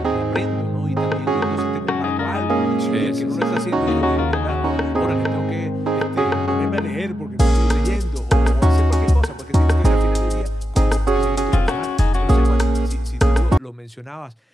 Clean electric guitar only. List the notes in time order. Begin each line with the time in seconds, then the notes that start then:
1.89 C#4 F#4
2.04 D#4 G#4
2.19 F4 A#4
2.35 D#4 G#4
3.88 A#3 D#4
4.03 C#4 F#4
4.18 F4 A#4
4.33 D#4 G#4
4.49 C#4 F#4
11.53 C4 F4
11.69 C#4 F#4
11.99 D#4 G#4
12.15 C#4 F#4